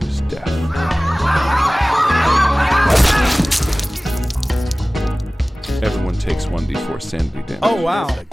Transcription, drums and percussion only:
0.01 kick, closed hi-hat
0.30 closed hi-hat
0.47 closed hi-hat
0.75 closed hi-hat
0.91 kick, cross-stick, closed hi-hat
1.19 closed hi-hat
1.36 closed hi-hat
1.65 closed hi-hat
1.81 kick, closed hi-hat
2.09 closed hi-hat
2.26 closed hi-hat
2.71 kick, cross-stick, closed hi-hat
2.99 closed hi-hat
3.17 closed hi-hat
3.61 kick, closed hi-hat
3.89 closed hi-hat
4.06 closed hi-hat
4.50 kick, cross-stick, closed hi-hat
4.78 closed hi-hat
4.95 closed hi-hat
5.40 kick, closed hi-hat
5.68 closed hi-hat
5.85 closed hi-hat
6.13 closed hi-hat
6.29 kick, cross-stick, closed hi-hat
6.58 closed hi-hat
6.75 closed hi-hat
7.19 kick, closed hi-hat
7.48 closed hi-hat
7.65 closed hi-hat
8.09 kick, cross-stick, closed hi-hat

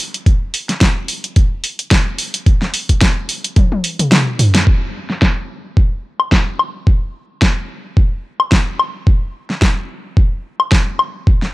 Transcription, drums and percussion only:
0.14 closed hi-hat
0.26 kick, closed hi-hat
0.54 open hi-hat
0.69 snare, closed hi-hat
0.81 kick, snare, closed hi-hat
1.08 open hi-hat
1.24 closed hi-hat
1.36 kick, closed hi-hat
1.64 open hi-hat
1.79 closed hi-hat
1.91 kick, snare, closed hi-hat
2.18 open hi-hat
2.34 closed hi-hat
2.46 kick, closed hi-hat
2.62 snare
2.74 open hi-hat
2.89 kick, closed hi-hat
3.01 kick, snare, closed hi-hat
3.29 open hi-hat
3.44 closed hi-hat
3.56 kick, closed hi-hat, high tom
3.72 high tom
3.84 open hi-hat
3.99 closed hi-hat, mid tom
4.12 snare, closed hi-hat, mid tom
4.39 mid tom, open hi-hat
4.55 snare, closed hi-hat
4.67 kick
5.10 snare
5.22 kick, snare
5.77 kick
6.20 high woodblock
6.32 kick, snare
6.59 high woodblock
6.87 kick
7.42 kick, snare
7.97 kick
8.40 high woodblock
8.52 kick, snare
8.79 high woodblock
9.07 kick
9.50 snare
9.62 kick, snare
10.17 kick
10.60 high woodblock
10.72 kick, snare
10.99 high woodblock
11.27 kick
11.42 snare

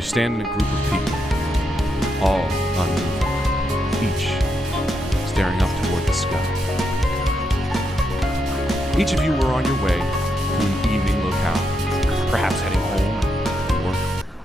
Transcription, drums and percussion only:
0.60 kick, crash
0.84 hi-hat pedal, open hi-hat
1.07 snare, clap, hi-hat pedal, open hi-hat
1.19 open hi-hat
1.31 kick, hi-hat pedal, open hi-hat
1.43 hi-hat pedal
1.54 kick, hi-hat pedal, open hi-hat
1.79 kick, hi-hat pedal, open hi-hat
2.02 snare, clap, hi-hat pedal, open hi-hat
2.26 kick, hi-hat pedal, open hi-hat
2.50 hi-hat pedal, open hi-hat
2.74 hi-hat pedal, open hi-hat
2.97 snare, clap, hi-hat pedal, open hi-hat
3.21 kick, hi-hat pedal, open hi-hat
3.44 kick, hi-hat pedal, open hi-hat
3.69 hi-hat pedal, open hi-hat
3.93 snare, clap, hi-hat pedal, open hi-hat
4.16 hi-hat pedal, open hi-hat
4.41 kick, hi-hat pedal, open hi-hat
4.65 hi-hat pedal, open hi-hat
4.88 snare, clap, hi-hat pedal, open hi-hat
5.01 open hi-hat
5.12 kick, hi-hat pedal, open hi-hat
5.24 hi-hat pedal
5.36 kick, hi-hat pedal, open hi-hat
5.60 kick, hi-hat pedal, open hi-hat
5.83 snare, clap, hi-hat pedal, open hi-hat
5.96 snare
6.07 kick, hi-hat pedal, open hi-hat
6.19 open hi-hat
6.31 hi-hat pedal, open hi-hat
6.43 hi-hat pedal
6.55 hi-hat pedal, open hi-hat
6.79 snare, clap, hi-hat pedal, open hi-hat
6.91 open hi-hat
7.03 kick, hi-hat pedal, open hi-hat
7.15 hi-hat pedal
7.26 kick, hi-hat pedal, open hi-hat
7.50 kick, hi-hat pedal, open hi-hat
7.74 snare, clap, hi-hat pedal, open hi-hat
7.87 snare
7.98 kick, hi-hat pedal, open hi-hat
8.10 open hi-hat
8.22 kick, hi-hat pedal, open hi-hat
8.34 hi-hat pedal
8.46 hi-hat pedal, open hi-hat
8.70 snare, clap, hi-hat pedal, open hi-hat
8.94 kick, hi-hat pedal, open hi-hat
9.17 kick, hi-hat pedal, open hi-hat
9.41 kick, hi-hat pedal, open hi-hat
9.65 snare, clap, hi-hat pedal, open hi-hat
9.89 kick, hi-hat pedal, open hi-hat
10.01 open hi-hat
10.13 hi-hat pedal, open hi-hat
10.25 hi-hat pedal
10.37 hi-hat pedal, open hi-hat
10.60 snare, clap, hi-hat pedal, open hi-hat
10.84 kick, hi-hat pedal, open hi-hat
11.07 kick, hi-hat pedal, open hi-hat
11.31 hi-hat pedal, open hi-hat
11.55 snare, clap, hi-hat pedal, open hi-hat
11.79 hi-hat pedal, open hi-hat
11.91 open hi-hat
12.03 kick, hi-hat pedal, open hi-hat
12.15 hi-hat pedal
12.27 hi-hat pedal, open hi-hat
12.50 snare, clap, hi-hat pedal, open hi-hat
12.74 kick, hi-hat pedal, open hi-hat
12.98 kick, hi-hat pedal, open hi-hat
13.22 kick, hi-hat pedal, open hi-hat
13.46 snare, clap, hi-hat pedal, open hi-hat
13.58 snare
13.69 kick, hi-hat pedal, open hi-hat
13.93 hi-hat pedal, open hi-hat
14.17 hi-hat pedal, open hi-hat

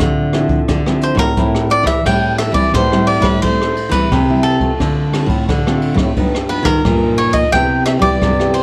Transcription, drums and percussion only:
0.00 kick, cross-stick, closed hi-hat
0.33 cross-stick, closed hi-hat
0.49 kick, closed hi-hat
0.68 kick, cross-stick, closed hi-hat
0.86 cross-stick
1.01 closed hi-hat
1.17 kick, cross-stick
1.37 kick, closed hi-hat
1.55 cross-stick
1.70 closed hi-hat
1.86 kick, cross-stick
2.06 kick, cross-stick, crash
2.39 cross-stick, ride
2.54 kick, ride
2.74 kick, cross-stick, ride
2.92 cross-stick
3.07 ride
3.23 kick, cross-stick, ride
3.43 kick, ride
3.61 cross-stick
3.76 ride
3.92 kick, cross-stick, ride
4.12 kick, cross-stick, ride
4.45 ride
4.60 kick, ride
4.80 kick, cross-stick, ride
5.13 cross-stick, ride
5.29 kick, ride
5.49 kick, cross-stick, ride
5.67 cross-stick
5.82 ride
5.97 kick, cross-stick, ride
6.17 kick, ride
6.35 cross-stick
6.50 ride
6.65 kick, cross-stick, ride
6.85 kick, cross-stick, ride
7.18 ride
7.34 kick, ride
7.53 kick, cross-stick, ride
7.86 cross-stick, ride
8.02 kick, ride
8.22 kick, cross-stick, ride
8.40 cross-stick
8.54 ride

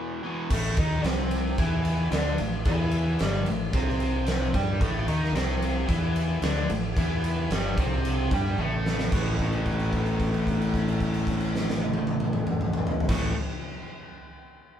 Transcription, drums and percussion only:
0.50 kick, crash
0.77 kick, ride
1.04 snare, ride
1.31 ride
1.58 kick, ride
1.85 ride
2.12 snare, ride
2.38 ride
2.65 kick, ride
2.91 ride
3.19 snare, ride
3.46 ride
3.73 kick, ride
3.89 snare
4.00 ride
4.26 snare, ride
4.54 kick, ride
4.81 kick, ride
5.08 ride
5.24 snare
5.35 snare, ride
5.62 ride
5.89 kick, ride
6.16 ride
6.42 snare, ride
6.70 ride
6.97 kick, ride
7.24 ride
7.50 snare, ride
7.78 kick, ride
8.05 ride
8.31 kick, ride
8.58 high tom
8.86 snare
8.99 snare
9.12 kick, crash
9.39 kick, crash
9.52 crash
9.66 kick, crash
9.79 crash
9.93 kick, crash
10.06 crash
10.20 kick, crash
10.34 crash
10.47 kick, crash
10.62 crash
10.74 kick, crash
10.88 crash
11.00 kick, crash
11.14 crash
11.27 kick, crash
11.40 crash
11.56 snare
11.69 snare
11.80 high tom
11.94 high tom
12.07 high tom
12.20 mid tom
12.33 mid tom
12.47 mid tom
12.61 mid tom
12.73 mid tom
12.87 floor tom
13.00 floor tom
13.09 kick, snare, crash

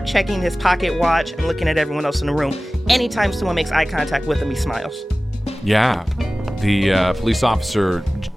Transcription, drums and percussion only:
0.14 closed hi-hat, shaker
0.28 closed hi-hat, shaker
0.51 closed hi-hat, shaker
0.65 closed hi-hat, shaker
0.89 closed hi-hat, high conga, shaker
1.01 snare, closed hi-hat, shaker
1.27 closed hi-hat, high conga, shaker
1.38 kick, closed hi-hat, low conga, shaker
1.63 kick, closed hi-hat, shaker
1.76 closed hi-hat, high conga, shaker
2.00 closed hi-hat, shaker
2.14 kick, closed hi-hat, shaker
2.37 closed hi-hat, high conga, shaker
2.50 snare, closed hi-hat, low conga, shaker
2.74 kick, closed hi-hat, high conga, shaker
2.87 kick, closed hi-hat, low conga, shaker
3.11 closed hi-hat, shaker
3.24 kick, closed hi-hat, shaker
3.48 closed hi-hat, shaker
3.62 closed hi-hat, shaker
3.85 closed hi-hat, high conga, shaker
3.98 snare, closed hi-hat, shaker
4.23 closed hi-hat, high conga, shaker
4.34 kick, closed hi-hat, low conga, shaker
4.59 kick, closed hi-hat, shaker
4.73 closed hi-hat, high conga, shaker
4.96 closed hi-hat, shaker
5.10 kick, closed hi-hat, shaker
5.33 closed hi-hat, high conga, shaker
5.46 snare, closed hi-hat, low conga, shaker
5.69 closed hi-hat, high conga, shaker
5.83 closed hi-hat, low conga, shaker
6.07 kick, closed hi-hat, shaker
6.20 kick, closed hi-hat, shaker
6.44 closed hi-hat, shaker
6.57 closed hi-hat, shaker
6.82 closed hi-hat, high conga, shaker
6.95 snare, closed hi-hat, shaker
7.19 closed hi-hat, high conga, shaker
7.31 kick, closed hi-hat, low conga, shaker
7.54 kick, closed hi-hat, shaker
7.69 closed hi-hat, high conga, shaker
7.92 closed hi-hat, shaker
8.06 kick, closed hi-hat, shaker

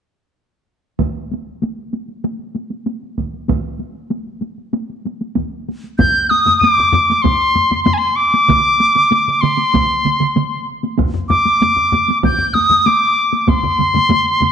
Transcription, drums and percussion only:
0.99 taiko, taiko high
1.16 taiko high
1.31 taiko high
1.47 taiko high
1.62 taiko high
1.78 taiko high
1.93 taiko high
2.08 taiko high
2.24 taiko high
2.39 taiko high
2.55 taiko high
2.71 taiko high
2.86 taiko high
3.03 taiko high
3.18 taiko, taiko high
3.34 taiko high
3.48 taiko, taiko high
3.64 taiko high
3.79 taiko high
3.94 taiko high
4.10 taiko high
4.27 taiko high
4.41 taiko high
4.58 taiko high
4.73 taiko high
4.90 taiko high
5.05 taiko high
5.21 taiko high
5.36 taiko, taiko high
5.52 taiko high
5.68 taiko high
5.84 taiko high
5.99 taiko, taiko low-mid, taiko high
6.31 taiko high
6.46 taiko low-mid, taiko high
6.61 taiko low-mid, taiko high
6.78 taiko low-mid
6.93 taiko low-mid, taiko high
7.10 taiko high
7.24 taiko, taiko low-mid, taiko high
7.55 taiko low-mid, taiko high
7.71 taiko low-mid, taiko high
7.86 taiko low-mid, taiko high
8.34 taiko high
8.49 taiko, taiko mid, taiko high
8.80 taiko high
8.95 taiko mid, taiko high
9.11 taiko mid, taiko high
9.28 taiko mid
9.43 taiko mid, taiko high
9.58 taiko high
9.74 taiko, taiko mid, taiko high
10.05 taiko mid, taiko high
10.20 taiko mid, taiko high
10.36 taiko mid, taiko high
10.83 taiko high
10.98 taiko, taiko low-mid, taiko high
11.14 taiko low-mid
11.30 taiko low-mid, taiko high
11.45 taiko high
11.61 taiko low-mid, taiko high
11.76 taiko low-mid
11.92 taiko low-mid, taiko high
12.08 taiko high
12.23 taiko, taiko low-mid, taiko high
12.38 taiko low-mid
12.53 taiko low-mid, taiko high
12.69 taiko low-mid, taiko high
12.86 taiko high
13.33 taiko high
13.47 taiko, taiko low-mid, taiko mid, taiko high
13.63 taiko low-mid, taiko mid
13.78 taiko low-mid, taiko mid, taiko high
13.93 taiko low-mid, taiko mid, taiko high
14.09 taiko low-mid, taiko mid, taiko high
14.41 taiko low-mid, taiko mid, taiko high

